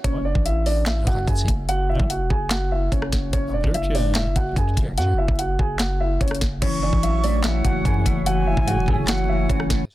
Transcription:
0.04 F#1 C#4 C#5, kick, closed hi-hat
0.25 D4 D5
0.35 A1, kick
0.45 E4 E5, closed hi-hat
0.66 D4 D5, open hi-hat
0.86 E4 E5, snare, clap, closed hi-hat
1.07 F#1 F#4 F#5, kick, closed hi-hat
1.27 F#2 G#4 G#5, kick, closed hi-hat
1.48 F#1, kick, closed hi-hat
1.69 F#4 F#5, closed hi-hat
1.89 E4 E5
2.00 F#1, kick
2.10 F#4 F#5, closed hi-hat
2.20 E1
2.30 F#1 G#4 G#5, kick
2.51 F#4 F#5, snare, clap, closed hi-hat
2.72 E4 E5
2.92 F#1 C#4 C#5, kick, closed hi-hat
3.02 cross-stick
3.12 F#1, kick, snare, closed hi-hat
3.33 F#1 C#4 C#5, kick, closed hi-hat
3.54 E1 D4 D5
3.64 F#1, kick
3.74 E4 E5, closed hi-hat
3.95 D4 D5, open hi-hat
4.15 E1 E4 E5, snare, clap, closed hi-hat
4.26 F#1
4.36 F#1 F#4 F#5, kick, closed hi-hat
4.56 F#2 G#4 G#5, kick, closed hi-hat
4.77 F#1, kick, closed hi-hat
4.97 F#2 F#4 F#5, closed hi-hat
5.13 F#1
5.18 E4 E5
5.28 F#1, kick
5.39 F#4 F#5, closed hi-hat
5.59 F#1 G#4 G#5, kick
5.79 F#4 F#5, snare, clap, closed hi-hat
6.00 E4 E5
6.21 F#1 C#4 C#5, kick, closed hi-hat
6.28 cross-stick, closed hi-hat
6.35 closed hi-hat
6.41 F#1, kick, snare, closed hi-hat
6.62 F#1 E3 A3 C#4 E4 F#4 C#5 C#6, kick, closed hi-hat, crash
6.83 E3 D4 D5
6.93 A1, kick
7.03 F#3 E4 E5, closed hi-hat
7.23 A3 D4 D5, open hi-hat
7.44 E3 E4 E5 F#5, snare, clap, closed hi-hat
7.64 F#1 E3 F#4 F#5, kick, closed hi-hat
7.85 F#2 E3 G#4 G#5, kick, closed hi-hat
8.06 F#1 A3, kick, closed hi-hat
8.26 E3 F#4 F#5 G#5, closed hi-hat
8.47 E3 E4 E5
8.57 F#1, kick
8.67 F#3 F#4 F#5, closed hi-hat
8.78 E1
8.88 F#1 A3 G#4 G#5, kick
9.08 E3 F#4 F#5, snare, clap, closed hi-hat
9.29 E3 E4 E5
9.49 F#1 E3 C#4 C#5, kick, closed hi-hat
9.60 cross-stick
9.70 F#1 A3, kick, snare, closed hi-hat

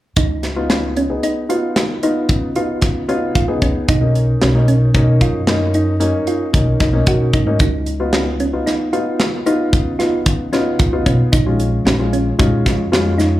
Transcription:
0.16 C#2 D#4, kick, closed hi-hat
0.43 snare, closed hi-hat
0.56 B3 D#4 F4
0.70 C#4, snare, closed hi-hat
0.97 C#4, closed hi-hat
1.09 B3 D#4 G#4
1.23 D#4, closed hi-hat
1.49 B3 D#4 F4, closed hi-hat
1.76 snare, closed hi-hat
2.03 B3 D#4 F4, closed hi-hat
2.29 C#3, kick, closed hi-hat
2.55 B3 D#4 F4, closed hi-hat
2.82 C#3, kick, snare, closed hi-hat
3.08 B3 C#4 D#4 F4, closed hi-hat
3.35 C#2 F4, kick, closed hi-hat
3.48 B3 D#4 G#4
3.62 C#2 C#4, kick, closed hi-hat
3.88 B1 D#4, kick, closed hi-hat
4.01 A#3 C#4 D#4
4.15 closed hi-hat
4.42 B1 C#4, snare, closed hi-hat
4.54 A#3 C#4 D#4
4.68 C#4, closed hi-hat
4.94 B2 A#3 C#4 D#4, kick, closed hi-hat
5.21 F#2 F4, kick, closed hi-hat
5.47 A#3 C#4 D#4, snare, closed hi-hat
5.74 D#4, closed hi-hat
6.00 A#3 C#4 D#4, closed hi-hat
6.27 F4, closed hi-hat
6.53 B1 A#3 C#4 D#4, kick, closed hi-hat
6.80 B1 D#4, kick, snare, closed hi-hat
6.93 A#3 C#4 D#4
7.06 B1 F#4, kick, closed hi-hat
7.33 G#2 D#4, kick, closed hi-hat
7.47 A#3 C#4 D#4
7.59 C#2 D#4, kick, closed hi-hat, shaker
7.86 closed hi-hat, shaker
8.00 B3 D#4 F4
8.13 C#4, snare, closed hi-hat
8.40 C#4, closed hi-hat
8.53 B3 D#4 F4
8.67 D#4, snare, closed hi-hat
8.93 B3 D#4 F4, closed hi-hat
9.20 snare, closed hi-hat
9.46 B3 D#4 F4, closed hi-hat, shaker
9.73 C#3, kick, closed hi-hat
9.99 B3 D#4 F4, snare, closed hi-hat, shaker
10.26 C#3, kick, closed hi-hat
10.53 B3 C#4 D#4 F4, snare, closed hi-hat
10.79 C#2 F4, kick, closed hi-hat
10.93 B3 D#4 F4
11.06 B1 C#4, kick, closed hi-hat, shaker
11.32 A#1 D#4, kick, closed hi-hat, shaker
11.46 G#3 C#4 F4
11.60 closed hi-hat, shaker
11.85 A#1 C#4, snare, closed hi-hat
11.99 G#3 C#4 F4
12.13 C#4, closed hi-hat
12.39 A#2 G#3 C#4 D#4 F4, kick, closed hi-hat
12.66 F2 F4, kick, snare, closed hi-hat
12.92 G#3 C#4 F4, snare, closed hi-hat
13.18 D#4, snare, closed hi-hat, shaker

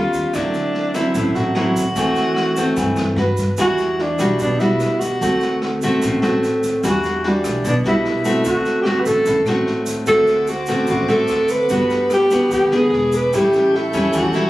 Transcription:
Already playing: D#2 G3 C#4 F4
0.13 D#2, kick, snare, shaker
0.34 D2 D3 F#3 C4 D4 E4, kick, cross-stick, snare, shaker
0.54 snare, shaker
0.74 snare
0.94 F#3 C4 E4, kick, cross-stick, snare, shaker
1.14 A1 A2, kick, snare, shaker
1.34 A1 F#4, snare, shaker
1.55 F#3 C4 E4 F#4, cross-stick, snare
1.75 D2, kick, snare, shaker
1.95 E2 E3 A3 C4, kick, snare, shaker
2.15 snare, shaker
2.36 cross-stick, snare
2.56 A3 C4, kick, snare, shaker
2.76 G2 E3, kick, snare, shaker
2.96 G2, cross-stick, snare, shaker
3.16 G2 D4 F#4 B4, snare
3.37 G2, kick, snare, shaker
3.57 E2 E3 G3 D4 F#4, kick, cross-stick, snare, shaker
3.78 snare, shaker
3.99 D4, snare
4.19 B1 G3 D4 F#4, kick, cross-stick, snare, shaker
4.39 B1 B2 D4, kick, snare, shaker
4.59 B1 G3 D4 E4 F#4, snare, shaker
4.80 cross-stick, snare, shaker
5.00 F#4, kick, snare, shaker
5.21 D2 D3 A3 C4 F#4, kick, snare, shaker
5.40 snare, shaker
5.62 cross-stick, snare
5.82 A1 A3 C4 F#4, kick, snare, shaker
6.02 A1 A2, kick, snare, shaker
6.22 A1 A3 C4 F#4, cross-stick, snare, shaker
6.43 snare, shaker
6.63 kick, snare, shaker
6.83 E2 E3 G3 D4 F#4, kick, cross-stick, snare, shaker
6.90 F#4
7.03 snare, shaker
7.24 G3 D4 F#4, snare
7.29 D4
7.44 B1, kick, cross-stick, snare, shaker
7.64 B1 B2, kick, snare, shaker
7.69 D4
7.84 B1 G3 D4 E4 F#4, snare, shaker
8.05 cross-stick, snare
8.25 A3 C4 F#4, kick, snare, shaker
8.44 D2 D3 F#4, kick, snare, shaker
8.65 snare, shaker
8.82 A3 G4, cross-stick, snare
8.87 C4 F#4
9.00 B4
9.06 A1 A4, kick, snare, shaker
9.25 A1 A2, kick, snare, shaker
9.45 A1 A3 C4 F#4, cross-stick, snare, shaker
9.67 snare
9.86 kick, snare, shaker
10.06 D2 D3 A3 C4 F#4 A4 C5 F#5 D6, kick, cross-stick, snare, shaker
10.27 snare, shaker
10.47 F#4, snare, shaker
10.66 A1 A3 C4 F#4, kick, cross-stick, snare, shaker
10.87 A1 A2, kick, snare, shaker
10.91 F#4
11.08 A1 A3 C4 F#4 A4, snare, shaker
11.28 D2, cross-stick, snare, shaker
11.48 B4, kick, snare, shaker
11.69 G1 G3 B3 D4 F#4 B4 B5, kick, snare, shaker
11.90 snare, shaker
12.10 G4, cross-stick, snare, shaker
12.31 D2 B3 D4 F#4, kick, snare, shaker
12.51 D2 D3 G4, kick, snare, shaker
12.70 D2 B3 D4 G#4, cross-stick, snare, shaker
12.75 G#4
12.90 E1 E5 D6, snare
12.94 G#4
13.12 B4, kick, snare, shaker
13.32 A1 A2 G3 C#4 E4 G4 A4 C#6 G6, kick, cross-stick, snare, shaker
13.53 snare, shaker
13.75 E4, snare
13.93 E2 G3 C#4 E4, kick, cross-stick, snare, shaker
14.13 E2 E3, kick, snare, shaker
14.19 F#4
14.33 E2 G3 C#4 E4, snare, shaker

